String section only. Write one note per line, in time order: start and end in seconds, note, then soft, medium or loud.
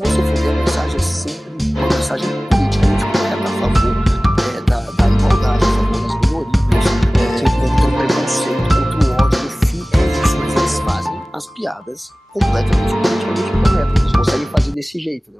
0.03 1.49 D3 loud
0.03 1.49 A3 medium
0.03 1.49 E4 medium
0.03 1.49 F4 loud
0.03 1.50 C5 loud
1.75 2.17 D3 loud
1.75 2.17 A3 medium
1.75 2.17 E4 medium
1.75 2.17 F4 medium
1.75 2.18 C5 loud
2.19 2.49 D3 medium
2.19 2.49 A3 medium
2.19 2.49 E4 medium
2.19 2.50 F4 medium
2.19 2.50 C5 medium
2.51 4.65 G2 loud
2.51 4.65 G3 medium
2.51 4.66 A3 loud
2.51 4.66 A#3 medium
2.51 4.66 F4 loud
4.98 6.44 G2 loud
4.98 6.44 G3 loud
4.98 6.45 A3 loud
4.98 6.44 A#3 loud
4.98 6.44 F4 loud
6.71 7.12 G2 loud
6.71 7.12 G3 medium
6.71 7.13 A3 loud
6.71 7.12 A#3 medium
6.71 7.13 F4 loud
7.14 7.44 G2 medium
7.14 7.44 G3 medium
7.14 7.43 A#3 medium
7.14 7.45 F4 medium
7.14 7.45 A4 medium
7.44 9.59 C3 loud
7.44 9.59 A#3 loud
7.44 9.60 D4 loud
7.44 9.60 F4 medium
7.44 9.60 C5 loud
9.93 11.17 D3 loud
9.93 11.17 A3 medium
9.93 11.18 E4 medium
9.93 11.18 F4 loud
9.93 11.18 C5 loud
12.40 14.55 G2 loud
12.40 14.55 G3 loud
12.40 14.56 A3 loud
12.40 14.55 A#3 medium
12.40 14.56 F4 loud